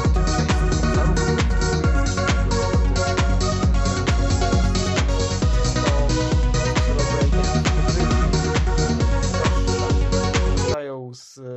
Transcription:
Already playing: D#3 F#3 F#4
0.05 D#3 A#3 F4, kick, closed hi-hat, tambourine
0.16 D#2 F#3 F#4 D#5, closed hi-hat
0.27 D#2 D#3, open hi-hat, tambourine
0.38 D#2 A#3, closed hi-hat, tambourine
0.49 D#3 F#4 D#5, kick, clap, closed hi-hat, tambourine
0.61 D#2 F#3, closed hi-hat
0.72 D#2 D#3, kick, open hi-hat, tambourine
0.83 D#2 A#3 F#4 D#5, closed hi-hat, tambourine
0.94 D#3, kick, closed hi-hat, tambourine
1.05 D#2 F#3, closed hi-hat
1.17 D#2 D#3 F#4 A#4, open hi-hat, tambourine
1.28 D#2 A#3, closed hi-hat, tambourine
1.39 D#3, kick, clap, closed hi-hat, tambourine
1.50 D#1 F#3 F#4 A#4, closed hi-hat
1.61 D#2 D#3, open hi-hat, tambourine
1.73 D#2 A#3, closed hi-hat, tambourine
1.84 C#3 F#3 A#4 C#5 F5, kick, closed hi-hat, tambourine
1.95 F#1 C#4, closed hi-hat
2.06 F#1 F#3, open hi-hat, tambourine
2.17 F#1 F#4 C#5 F5, closed hi-hat, tambourine
2.28 F#3, kick, clap, closed hi-hat, tambourine
2.40 F#1 C#4, closed hi-hat
2.51 F#1 F#3 A#4 C#5, open hi-hat, tambourine
2.62 F#1 F#4, tambourine
2.73 F#3, kick, closed hi-hat, tambourine
2.85 F#1 C#4, closed hi-hat
2.96 F#1 F#3 C#5 F5, open hi-hat, tambourine
3.07 F#1 F#4, tambourine
3.18 F#3 C#5 F5, kick, clap, closed hi-hat, tambourine
3.29 F#2 C#4, closed hi-hat
3.40 F#1 F#3 F#4 D#5, open hi-hat, tambourine
3.52 F#1 F#4, closed hi-hat, tambourine
3.63 F#3 G#4, kick, closed hi-hat, tambourine
3.74 F#1 C#4 C#5 F5, closed hi-hat
3.85 F#1 F#3, open hi-hat, tambourine
3.96 F#1 F#4, closed hi-hat, tambourine
4.08 F#3 C#5 F5, kick, clap, closed hi-hat, tambourine
4.19 F#1 C#4, closed hi-hat
4.30 F#1 F#3, kick, open hi-hat, tambourine
4.41 F#1 F#4 C#5 F5, tambourine
4.52 F#3, kick, closed hi-hat, tambourine
4.64 F#1 C#4, closed hi-hat
4.75 F#1 F#3 F#4 D#5, open hi-hat, tambourine
4.86 F#2 F#4, closed hi-hat, tambourine
4.97 C#4, kick, clap, closed hi-hat, tambourine
5.08 F#1 C#4 A#4 C#5, closed hi-hat
5.20 F#1 C#5, open hi-hat, tambourine
5.31 F#1 F#3, open hi-hat, tambourine
5.42 D#3 B3 B4 D#5, kick, ride, tambourine
5.53 B1 B3, closed hi-hat
5.64 B1 D#3, open hi-hat, tambourine
5.76 B1 D#4 B4 D#5, tambourine
5.87 D#3, kick, clap, closed hi-hat, ride, tambourine
5.98 B1 B3, closed hi-hat
6.09 B1 D#3 D#4 B4, open hi-hat, tambourine
6.20 B1 D#4, closed hi-hat, tambourine
6.32 D#3, kick, closed hi-hat, ride, tambourine
6.43 B1 B3, closed hi-hat
6.54 B1 D#3 B4 D#5, open hi-hat, tambourine
6.65 B1 D#4, closed hi-hat, tambourine
6.76 D#3 B4 D#5, kick, clap, closed hi-hat, ride, tambourine
6.88 F#1 B3, closed hi-hat
6.99 B1 D#3 A#4 C#5, open hi-hat, tambourine
7.10 B1 D#4, closed hi-hat, tambourine
7.21 D#3 A#3 F4, kick, closed hi-hat, ride, tambourine
7.32 D#2 F#3 F#4 D#5, closed hi-hat
7.43 D#2 D#3, open hi-hat, tambourine
7.55 D#2 A#3, closed hi-hat, tambourine
7.66 D#3 F#4 D#5, kick, clap, closed hi-hat, ride, tambourine
7.77 D#2 F#3, closed hi-hat
7.88 D#2 D#3, kick, open hi-hat, tambourine
7.99 D#2 A#3 F#4 D#5, closed hi-hat, tambourine
8.11 D#3, kick, closed hi-hat, ride, tambourine
8.22 D#2 F#3, closed hi-hat
8.33 D#2 D#3 F#4 A#4, open hi-hat, tambourine
8.44 D#2 A#3, closed hi-hat, tambourine
8.55 D#3, kick, clap, closed hi-hat, ride, tambourine
8.67 D#1 F#3 F#4 A#4, closed hi-hat
8.78 D#2 D#3, open hi-hat, tambourine
8.89 D#2 A#3, tambourine
9.00 C#3 F#3 F#4 A#4 C#5, kick, closed hi-hat, ride, tambourine
9.11 F#1 C#4, closed hi-hat
9.23 F#1 F#3, open hi-hat, tambourine
9.34 F#1 F#4 A#4 C#5, closed hi-hat, tambourine
9.45 F#3, kick, clap, closed hi-hat, ride, tambourine
9.56 F#1 C#4, closed hi-hat
9.67 F#1 F#3 F#4 A#4, open hi-hat, tambourine
9.79 F#1 F#4, closed hi-hat, tambourine
9.90 F#3, kick, closed hi-hat, ride, tambourine
10.01 F#1 C#4, closed hi-hat
10.12 F#1 F#3 A#4 C#5, open hi-hat, tambourine
10.23 F#1 F#4, closed hi-hat, tambourine
10.35 F#3 A#4 C#5, kick, clap, closed hi-hat, ride, tambourine
10.46 F#2 C#4, closed hi-hat
10.57 F#1 F#3 G#4 B4, open hi-hat, tambourine
10.68 F#1 F#4, closed hi-hat, tambourine

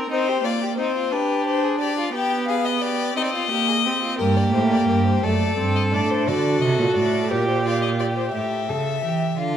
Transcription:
Already playing: A#4
0.10 C4 D#4 C5
0.28 G4
0.44 A#3 F4 D5
0.62 G4
0.78 C4 D#4 C5
0.96 F4
1.12 D4 G4 B4
1.47 C5
1.64 G#4
1.81 G4 D5
1.98 F4
2.13 B3 G4 G5
2.48 G#4 F5
2.65 D#5
2.82 G4 D5
3.16 C4 D#4 D#5
3.24 D5
3.30 F4 D#5
3.51 A#3 G4
3.67 G#4
3.85 C4 G4
4.02 F4
4.19 G2 A#3 G4 A#4
4.37 D5
4.54 A2 C5
4.72 D5
4.89 G2 A#4
5.07 C5
5.23 F#2 A3 A4 D5
5.58 G2 C4
5.76 D#5
5.93 A2 D4 D5
6.11 C5
6.27 D3 F#4 A4 D5
6.62 C3 D#5
6.79 A#2
6.96 A2 D5
7.31 A#2 G4 A#4
7.48 C5
7.65 F4 D5
7.82 D#5
7.99 G4 D5
8.17 C5
8.33 A2 G4 E5
8.69 C#3 A4
9.04 E3 G4
9.38 D3 F4 F5

